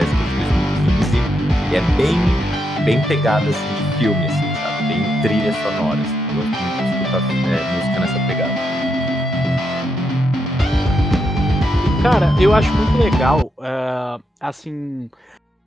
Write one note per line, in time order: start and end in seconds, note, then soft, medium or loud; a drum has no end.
0.00 0.12 D2 loud
0.00 0.12 D3 loud
0.00 0.13 A3 loud
0.00 snare loud
0.00 crash medium
0.12 0.25 A1 loud
0.12 0.25 A2 loud
0.12 0.25 E3 loud
0.12 kick loud
0.25 0.37 C2 loud
0.25 0.37 C3 loud
0.25 0.38 G3 medium
0.38 0.50 G1 loud
0.38 0.50 G2 medium
0.38 0.50 D3 loud
0.50 0.74 G1 medium
0.50 0.74 G2 medium
0.50 0.75 D3 loud
0.50 0.76 G3 loud
0.50 kick loud
0.50 crash medium
0.75 0.87 G1 medium
0.75 0.88 G2 medium
0.75 0.87 D3 medium
0.88 1.00 D2 loud
0.88 1.00 D3 medium
0.88 1.00 A3 loud
0.88 kick loud
1.01 1.13 G1 medium
1.01 1.14 G2 medium
1.01 1.13 D3 medium
1.01 snare loud
1.01 crash medium
1.13 1.25 C2 loud
1.13 1.25 C3 medium
1.13 1.26 G3 loud
1.13 kick loud
1.26 1.39 G1 medium
1.26 1.37 G2 medium
1.26 1.38 D3 medium
1.38 1.50 G1 medium
1.38 1.48 G2 medium
1.38 1.50 D3 medium
1.49 1.62 G1 loud
1.49 1.62 G2 medium
1.49 1.62 D3 loud
1.49 kick loud
1.49 crash medium
1.63 1.77 G1 loud
1.63 1.75 G2 medium
1.63 1.75 D3 loud
1.76 1.88 A1 medium
1.76 1.88 A2 medium
1.76 1.88 E3 loud
1.88 2.00 G1 medium
1.88 2.01 G2 medium
1.88 1.99 D3 loud
1.88 kick loud
2.01 2.14 D2 medium
2.01 2.13 D3 medium
2.01 2.13 A3 loud
2.01 crash medium
2.13 2.26 A1 loud
2.13 2.25 A2 loud
2.13 2.25 E3 loud
2.25 2.38 C2 loud
2.25 2.38 C3 medium
2.25 2.38 G3 loud
2.25 kick loud
2.39 2.52 G1 medium
2.39 2.50 G2 medium
2.39 2.51 D3 loud
2.51 2.75 G2 medium
2.51 2.76 D3 medium
2.51 2.76 G3 loud
2.51 2.76 G5 loud
2.77 2.90 G2 medium
2.77 2.90 D3 medium
2.77 3.03 E5 loud
2.91 3.02 G2 medium
2.91 3.03 D3 medium
3.03 3.25 G2 medium
3.03 3.26 D3 medium
3.03 3.28 D5 medium
3.28 3.40 G2 medium
3.28 3.40 D3 medium
3.28 3.54 C5 medium
3.41 3.51 G2 medium
3.41 3.51 D3 medium
3.52 3.76 G2 medium
3.52 3.76 D3 loud
3.52 3.77 G3 loud
3.52 4.01 D5 medium
3.78 3.90 G2 medium
3.78 3.90 D3 medium
3.92 4.02 G2 medium
3.92 4.03 D3 medium
4.04 4.26 G2 medium
4.04 4.26 D3 medium
4.04 4.28 E5 loud
4.29 4.41 G2 medium
4.29 4.41 D3 medium
4.29 5.24 F5 loud
4.42 4.54 G2 medium
4.42 4.54 D3 medium
4.55 4.78 D3 loud
4.55 4.78 A3 medium
4.55 4.78 D4 loud
4.80 4.91 D3 medium
4.80 4.91 A3 medium
4.92 5.03 D3 medium
4.92 5.03 A3 medium
5.04 5.27 D3 medium
5.04 5.27 A3 loud
5.24 5.76 E5 loud
5.28 5.40 D3 medium
5.28 5.39 A3 medium
5.41 5.53 D3 medium
5.41 5.53 A3 medium
5.54 5.78 D3 medium
5.54 5.78 A3 loud
5.54 5.78 D4 loud
5.79 5.91 D3 medium
5.79 5.90 A3 medium
5.92 6.02 D3 medium
5.92 6.03 A3 medium
6.04 6.27 D3 medium
6.04 6.27 A3 medium
6.29 6.41 D3 medium
6.29 6.40 A3 medium
6.41 6.53 D3 medium
6.41 6.54 A3 medium
6.53 6.78 C3 loud
6.53 6.78 G3 medium
6.53 6.79 C4 loud
6.53 6.79 G5 loud
6.79 6.91 C3 medium
6.79 6.91 G3 medium
6.79 7.03 E5 loud
6.92 7.04 C3 medium
6.92 7.04 G3 loud
7.05 7.28 C3 medium
7.05 7.28 G3 medium
7.05 7.30 D5 loud
7.30 7.43 C3 medium
7.30 7.42 G3 medium
7.30 7.54 C5 medium
7.44 7.55 C3 medium
7.44 7.56 G3 medium
7.53 7.80 C3 medium
7.53 7.80 G3 loud
7.53 8.05 E5 loud
7.58 7.81 C4 loud
7.81 7.93 C3 medium
7.81 7.93 G3 medium
7.94 8.05 C3 medium
7.94 8.05 G3 medium
8.05 8.29 C3 medium
8.05 8.29 G3 medium
8.05 8.30 F5 medium
8.30 8.44 C3 medium
8.30 8.44 G3 medium
8.30 9.78 E5 loud
8.45 8.55 C3 medium
8.45 8.57 G3 medium
8.56 8.80 F2 medium
8.56 8.80 C3 loud
8.56 8.81 F3 loud
8.82 8.93 F2 medium
8.82 8.92 C3 medium
8.94 9.06 F2 medium
8.94 9.07 C3 loud
9.07 9.30 F2 medium
9.07 9.30 C3 medium
9.32 9.43 F2 medium
9.32 9.43 C3 medium
9.44 9.56 F2 medium
9.44 9.57 C3 medium
9.58 9.82 F2 medium
9.58 9.82 C3 loud
9.58 9.82 F3 medium
9.83 9.96 F2 medium
9.83 9.96 C3 medium
9.97 10.09 F2 medium
9.97 10.09 C3 medium
10.10 10.32 F2 medium
10.10 10.32 C3 medium
10.34 10.46 F2 medium
10.34 10.45 C3 medium
10.46 10.59 F2 medium
10.46 10.59 C3 medium
10.59 10.83 G1 medium
10.59 10.83 G2 medium
10.59 10.83 D3 medium
10.59 10.83 G3 loud
10.59 11.57 G5 medium
10.59 kick medium
10.59 crash medium
10.73 kick medium
10.85 11.08 G1 loud
10.85 10.97 G2 medium
10.85 10.97 D3 medium
10.85 kick medium
10.85 crash medium
10.98 11.10 G2 medium
10.98 11.10 D3 medium
10.98 kick medium
11.11 11.34 G1 medium
11.11 11.33 G2 medium
11.11 11.33 D3 medium
11.11 kick medium
11.11 snare loud
11.11 crash medium
11.24 kick medium
11.36 11.59 G1 medium
11.36 11.49 G2 medium
11.36 11.48 D3 medium
11.36 kick medium
11.36 crash medium
11.49 11.60 G2 medium
11.49 11.61 D3 medium
11.49 kick medium
11.61 11.84 G1 medium
11.61 11.85 G2 medium
11.61 11.85 D3 medium
11.61 11.85 G3 medium
11.61 12.14 B5 loud
11.61 kick medium
11.61 crash medium
11.74 kick medium
11.86 12.09 C2 medium
11.86 11.99 G2 medium
11.86 11.98 D3 medium
11.86 kick medium
11.86 crash medium
11.99 12.12 G2 medium
11.99 12.11 D3 medium
11.99 kick medium
12.11 12.35 D2 medium
12.11 12.35 G2 medium
12.11 12.35 D3 medium
12.11 12.61 C6 loud
12.11 kick medium
12.11 snare loud
12.11 crash medium
12.24 kick medium
12.37 12.60 G1 loud
12.37 12.50 G2 medium
12.37 12.49 D3 medium
12.37 kick medium
12.37 crash medium
12.50 12.63 G2 medium
12.50 12.61 D3 medium
12.50 kick medium
12.62 12.86 D2 medium
12.62 12.86 D3 loud
12.62 12.87 A3 loud
12.62 12.87 D4 loud
12.62 kick medium
12.62 crash medium
12.66 13.16 B5 loud
12.75 kick medium
12.87 13.11 D2 medium
12.87 13.00 D3 medium
12.87 13.00 A3 medium
12.87 kick medium
12.87 crash medium
13.00 13.12 D3 medium
13.00 13.12 A3 medium
13.00 kick medium
13.12 13.36 D2 medium
13.12 13.36 D3 medium
13.12 13.36 A3 medium
13.12 13.43 A5 medium
13.12 kick medium
13.12 snare loud
13.12 crash medium
13.25 kick medium
13.38 13.43 D2 loud
13.38 13.43 D3 medium
13.38 13.43 A3 medium
13.38 kick medium
13.38 crash medium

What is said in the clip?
acho que é de 2015, e é bem bem pegada, assim, de filme, assim, sabe? Bem trilha sonora, assim. Eu gosto muito de escutar é, música nessa pegada. E, cara, eu acho muito legal, uh, assim...